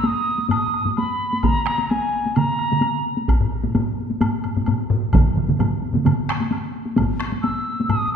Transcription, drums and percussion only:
0.04 taiko high medium
0.04 high woodblock soft
0.38 taiko high soft
0.49 taiko low-mid medium
0.49 taiko high medium
0.49 high woodblock soft
0.74 high woodblock soft
0.85 taiko low-mid medium
0.85 taiko high soft
0.97 taiko high medium
0.97 high woodblock soft
1.33 taiko high soft
1.43 taiko medium
1.43 taiko mid medium
1.43 taiko high medium
1.43 high woodblock soft
1.67 taiko rim medium
1.79 taiko high soft
1.89 taiko high medium
1.89 high woodblock soft
2.26 taiko high soft
2.36 taiko mid medium
2.36 taiko high medium
2.36 high woodblock soft
2.59 high woodblock soft
2.71 taiko mid medium
2.71 taiko high medium
2.81 taiko high medium
2.81 high woodblock soft
3.17 taiko high soft
3.28 taiko medium
3.28 taiko high medium
3.28 high woodblock soft
3.40 taiko low-mid medium
3.63 taiko low-mid medium
3.63 taiko high soft
3.75 taiko low-mid medium
3.75 taiko high medium
3.75 high woodblock soft
4.10 taiko high soft
4.21 taiko low-mid medium
4.21 taiko high medium
4.21 high woodblock soft
4.44 taiko low-mid medium
4.44 high woodblock soft
4.56 taiko low-mid medium
4.56 taiko high soft
4.66 taiko low-mid medium
4.66 taiko high medium
4.66 high woodblock soft
4.90 taiko low-mid loud
5.13 taiko loud
5.13 taiko low-mid medium
5.13 taiko mid medium
5.13 taiko high medium
5.13 high woodblock soft
5.36 taiko low-mid medium
5.36 taiko mid medium
5.48 taiko low-mid medium
5.48 taiko mid medium
5.48 taiko high soft
5.59 taiko low-mid medium
5.59 taiko mid medium
5.59 taiko high medium
5.59 high woodblock soft
5.83 taiko high soft
5.94 taiko low-mid medium
5.94 taiko mid medium
5.94 taiko high medium
6.06 taiko low-mid medium
6.06 taiko mid medium
6.06 taiko high medium
6.06 high woodblock soft
6.29 taiko rim medium
6.29 high woodblock soft
6.40 taiko high medium
6.51 taiko high medium
6.51 high woodblock soft
6.85 taiko high soft
6.96 taiko medium
6.96 taiko low-mid medium
6.96 taiko high medium
6.96 high woodblock soft
7.21 taiko rim medium
7.32 taiko high medium
7.43 taiko high medium
7.43 high woodblock soft
7.80 taiko high medium
7.89 taiko low-mid medium
7.89 taiko high medium
7.89 high woodblock soft

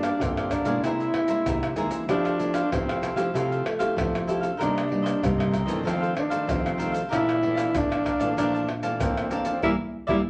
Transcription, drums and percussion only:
0.03 pandeiro medium
0.03 tamborim medium
0.03 maracas medium
0.21 pandeiro medium
0.21 tamborim medium
0.21 maracas medium
0.21 surdo loud
0.37 pandeiro soft
0.37 tamborim medium
0.37 maracas soft
0.51 pandeiro medium
0.51 tamborim medium
0.51 maracas medium
0.51 surdo medium
0.65 pandeiro medium
0.65 maracas medium
0.84 pandeiro medium
0.84 tamborim medium
0.84 maracas medium
0.84 surdo soft
1.00 pandeiro soft
1.00 maracas soft
1.14 pandeiro medium
1.14 tamborim medium
1.28 pandeiro medium
1.28 maracas medium
1.46 pandeiro medium
1.46 tamborim medium
1.46 maracas medium
1.46 surdo loud
1.63 pandeiro soft
1.63 tamborim medium
1.63 maracas soft
1.76 pandeiro medium
1.76 maracas medium
1.91 pandeiro medium
1.91 maracas medium
2.09 pandeiro medium
2.09 tamborim medium
2.09 maracas medium
2.09 surdo medium
2.25 pandeiro soft
2.25 tamborim medium
2.25 maracas soft
2.40 pandeiro medium
2.40 maracas medium
2.54 pandeiro medium
2.54 tamborim medium
2.54 maracas medium
2.72 pandeiro medium
2.72 tamborim medium
2.72 maracas medium
2.72 surdo loud
2.89 pandeiro soft
2.89 tamborim medium
2.89 maracas soft
3.03 pandeiro medium
3.03 tamborim medium
3.03 maracas medium
3.17 pandeiro medium
3.17 maracas medium
3.35 pandeiro medium
3.35 tamborim medium
3.35 maracas medium
3.35 surdo soft
3.52 pandeiro soft
3.52 maracas soft
3.66 pandeiro medium
3.66 tamborim medium
3.80 pandeiro medium
3.80 maracas medium
3.98 pandeiro medium
3.98 tamborim medium
3.98 maracas medium
3.98 surdo loud
4.15 pandeiro soft
4.15 tamborim medium
4.15 maracas soft
4.29 pandeiro medium
4.29 maracas medium
4.43 pandeiro medium
4.43 maracas medium
4.61 pandeiro medium
4.61 tamborim medium
4.61 maracas medium
4.61 surdo medium
4.78 pandeiro soft
4.78 tamborim medium
4.78 maracas soft
4.92 pandeiro medium
5.06 pandeiro medium
5.06 tamborim medium
5.06 maracas medium
5.24 pandeiro medium
5.24 tamborim medium
5.24 maracas medium
5.24 surdo loud
5.40 pandeiro soft
5.40 tamborim medium
5.40 maracas soft
5.54 pandeiro medium
5.54 tamborim medium
5.54 maracas medium
5.54 surdo medium
5.68 pandeiro medium
5.68 maracas medium
5.87 pandeiro medium
5.87 tamborim medium
5.87 maracas medium
5.87 surdo medium
6.03 pandeiro soft
6.03 maracas soft
6.17 pandeiro medium
6.17 tamborim medium
6.31 pandeiro medium
6.31 maracas medium
6.49 pandeiro medium
6.49 tamborim medium
6.49 maracas medium
6.49 surdo loud
6.66 pandeiro soft
6.66 tamborim medium
6.66 maracas soft
6.80 pandeiro medium
6.80 maracas medium
6.94 pandeiro medium
6.94 maracas medium
7.13 pandeiro medium
7.13 tamborim medium
7.13 maracas medium
7.13 surdo medium
7.29 pandeiro soft
7.29 tamborim medium
7.29 maracas soft
7.43 pandeiro medium
7.57 pandeiro medium
7.57 tamborim medium
7.57 maracas medium
7.75 pandeiro medium
7.75 tamborim medium
7.75 maracas medium
7.75 surdo loud
7.92 pandeiro soft
7.92 tamborim medium
7.92 maracas soft
8.06 pandeiro medium
8.06 tamborim medium
8.06 maracas medium
8.06 surdo medium
8.20 pandeiro medium
8.20 maracas medium
8.38 pandeiro medium
8.38 tamborim medium
8.38 maracas medium
8.38 surdo soft
8.55 pandeiro soft
8.55 maracas soft
8.69 pandeiro medium
8.69 tamborim medium
8.83 pandeiro medium
8.83 maracas medium
9.00 pandeiro medium
9.00 tamborim medium
9.00 maracas medium
9.00 surdo loud
9.17 pandeiro soft
9.17 tamborim medium
9.17 maracas soft
9.31 pandeiro medium
9.31 maracas medium
9.45 pandeiro medium
9.45 maracas medium
9.63 surdo medium
10.08 surdo loud

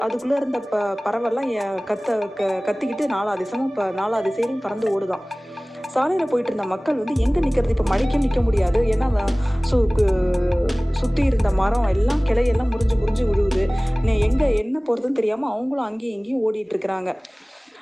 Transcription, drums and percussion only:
0.10 low woodblock medium
0.19 shaker medium
0.37 low woodblock soft
0.54 low woodblock medium
0.63 shaker soft
0.81 low woodblock soft
0.98 low woodblock medium
1.25 low woodblock soft
1.43 low woodblock medium
1.60 low woodblock soft
1.60 shaker medium
1.78 low woodblock medium
1.96 shaker soft
1.98 shaker soft
2.01 low woodblock soft
2.01 shaker soft
2.04 shaker soft
2.07 shaker soft
2.10 shaker soft
2.22 low woodblock medium
2.49 low woodblock soft
2.49 shaker soft
2.92 low woodblock soft
3.02 shaker medium
3.10 low woodblock medium
3.37 low woodblock soft
3.45 shaker soft
3.55 low woodblock medium
3.80 low woodblock soft
3.98 low woodblock medium
4.25 low woodblock soft
4.43 low woodblock medium
4.43 shaker medium
4.69 low woodblock soft
4.78 shaker soft
4.80 shaker soft
4.84 low woodblock medium
4.84 shaker soft
4.86 shaker soft
4.89 shaker soft
4.92 shaker soft
5.13 low woodblock medium
5.31 low woodblock medium
5.31 shaker soft
5.57 low woodblock medium
5.84 low woodblock medium
5.84 shaker medium
6.02 low woodblock medium
6.19 low woodblock medium
6.28 shaker soft
6.45 low woodblock medium
6.63 low woodblock medium
6.90 low woodblock medium
7.08 low woodblock medium
7.16 kick loud
7.16 closed hi-hat medium
7.25 low woodblock medium
7.25 shaker medium
7.43 low woodblock medium
7.52 closed hi-hat medium
7.69 kick medium
7.87 snare medium
7.87 closed hi-hat medium
7.87 low woodblock medium
7.93 snare medium
7.98 snare loud
8.13 low woodblock medium
8.13 shaker soft
8.22 closed hi-hat medium
8.31 low woodblock medium
8.40 kick loud
8.57 kick loud
8.57 closed hi-hat medium
8.57 low woodblock medium
8.67 shaker medium
8.75 low woodblock medium
8.93 closed hi-hat medium
9.02 low woodblock medium
9.10 kick medium
9.19 low woodblock medium
9.28 snare loud
9.28 closed hi-hat medium
9.46 low woodblock medium
9.64 closed hi-hat medium
9.64 low woodblock medium
9.73 kick loud
9.90 low woodblock medium
9.99 kick loud
9.99 closed hi-hat medium
10.08 low woodblock medium
10.08 shaker medium
10.34 closed hi-hat medium
10.34 low woodblock soft
10.52 kick medium
10.52 low woodblock medium
10.69 snare loud
10.69 closed hi-hat medium
10.78 low woodblock medium
10.96 low woodblock medium
10.96 shaker soft
11.04 closed hi-hat medium
11.22 kick loud
11.22 low woodblock medium
11.40 kick loud
11.40 closed hi-hat medium
11.40 low woodblock medium
11.49 shaker medium
11.66 low woodblock soft
11.75 closed hi-hat medium
11.84 low woodblock medium
11.93 kick medium
12.10 snare loud
12.10 closed hi-hat medium
12.10 low woodblock medium
12.28 low woodblock medium
12.45 closed hi-hat medium
12.55 kick loud
12.55 low woodblock soft
12.72 low woodblock medium
12.81 kick loud
12.81 closed hi-hat medium
12.90 low woodblock soft
12.90 shaker medium
13.08 low woodblock medium
13.16 closed hi-hat medium
13.34 kick medium
13.34 low woodblock medium
13.51 snare loud
13.51 closed hi-hat medium
13.51 low woodblock medium
13.78 low woodblock medium
13.78 shaker soft
13.87 closed hi-hat medium
13.96 low woodblock medium
14.04 kick loud
14.22 kick loud
14.22 closed hi-hat medium
14.22 low woodblock medium
14.31 shaker medium
14.40 low woodblock medium
14.57 closed hi-hat medium

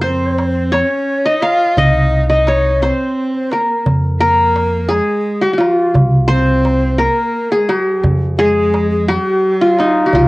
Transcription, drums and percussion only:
0.04 darbuka ka soft
0.38 darbuka tek medium
0.74 darbuka tek medium
1.25 darbuka ka soft
1.42 darbuka tek medium
1.77 darbuka dum medium
2.13 darbuka ka soft
2.47 darbuka tek medium
2.82 darbuka tek medium
3.34 darbuka ka soft
3.52 darbuka tek medium
3.86 darbuka dum medium
4.21 darbuka ka soft
4.56 darbuka tek medium
4.90 darbuka tek medium
5.43 darbuka ka soft
5.61 darbuka tek medium
5.95 darbuka dum medium
6.30 darbuka ka soft
6.65 darbuka tek medium
6.99 darbuka tek medium
7.52 darbuka ka soft
7.69 darbuka tek medium
8.04 darbuka dum medium
8.39 darbuka ka soft
8.74 darbuka tek medium
9.09 darbuka tek medium
9.61 darbuka ka soft
9.79 darbuka tek medium
10.13 darbuka dum medium

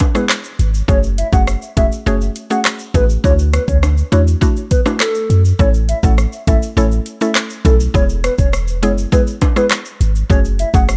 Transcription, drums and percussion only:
0.00 kick medium
0.00 closed hi-hat medium
0.00 high timbale medium
0.00 shaker soft
0.00 shaker medium
0.15 cross-stick medium
0.15 shaker medium
0.29 cross-stick loud
0.29 clap loud
0.29 shaker medium
0.44 shaker medium
0.59 closed hi-hat medium
0.59 shaker soft
0.59 shaker medium
0.74 shaker medium
0.89 kick loud
0.89 shaker medium
1.03 shaker medium
1.18 closed hi-hat medium
1.18 shaker medium
1.33 kick loud
1.33 shaker medium
1.47 cross-stick loud
1.47 shaker medium
1.62 shaker medium
1.77 kick medium
1.77 closed hi-hat medium
1.77 shaker medium
1.77 shaker soft
1.92 shaker medium
2.07 shaker medium
2.21 shaker medium
2.36 closed hi-hat medium
2.36 shaker medium
2.36 shaker soft
2.50 shaker medium
2.65 cross-stick loud
2.65 clap loud
2.65 shaker medium
2.79 shaker medium
2.94 kick medium
2.94 closed hi-hat medium
2.94 shaker medium
2.94 shaker soft
3.09 shaker medium
3.24 kick loud
3.24 shaker medium
3.39 shaker medium
3.53 cross-stick loud
3.53 closed hi-hat medium
3.53 shaker medium
3.68 kick medium
3.68 shaker medium
3.83 cross-stick medium
3.83 high timbale soft
3.83 shaker medium
3.97 shaker medium
4.12 closed hi-hat medium
4.12 shaker medium
4.27 shaker medium
4.42 kick medium
4.42 shaker medium
4.56 shaker medium
4.71 kick medium
4.71 closed hi-hat medium
4.71 shaker soft
4.71 shaker medium
4.86 cross-stick medium
4.86 high timbale medium
4.86 shaker medium
5.00 cross-stick loud
5.00 clap loud
5.00 shaker medium
5.14 shaker medium
5.30 closed hi-hat medium
5.30 shaker soft
5.30 shaker medium
5.45 shaker medium
5.59 kick loud
5.59 shaker medium
5.74 shaker medium
5.89 closed hi-hat medium
5.89 shaker medium
6.03 kick loud
6.03 shaker medium
6.18 cross-stick medium
6.18 shaker medium
6.33 shaker medium
6.47 kick medium
6.47 closed hi-hat medium
6.47 shaker medium
6.62 shaker medium
6.77 shaker medium
6.91 shaker medium
7.06 closed hi-hat medium
7.06 shaker medium
7.21 shaker medium
7.35 cross-stick loud
7.35 clap loud
7.35 shaker medium
7.50 shaker medium
7.65 kick medium
7.65 closed hi-hat medium
7.65 shaker soft
7.65 shaker medium
7.80 shaker medium
7.94 kick loud
7.94 shaker medium
8.09 shaker medium
8.24 cross-stick loud
8.24 closed hi-hat medium
8.24 shaker medium
8.38 kick medium
8.38 shaker medium
8.53 cross-stick loud
8.53 shaker medium
8.67 shaker medium
8.83 closed hi-hat medium
8.83 shaker medium
8.83 shaker soft
8.98 shaker medium
9.12 kick medium
9.12 shaker medium
9.27 shaker medium
9.41 kick medium
9.41 closed hi-hat medium
9.41 high timbale medium
9.41 shaker soft
9.41 shaker medium
9.56 cross-stick medium
9.56 shaker medium
9.71 cross-stick loud
9.71 clap loud
9.71 shaker medium
9.85 shaker medium
10.01 closed hi-hat medium
10.01 shaker medium
10.01 shaker soft
10.15 shaker medium
10.30 kick loud
10.30 shaker medium
10.45 shaker medium
10.59 closed hi-hat medium
10.59 shaker medium
10.74 kick loud
10.74 shaker medium
10.89 cross-stick loud
10.89 shaker medium

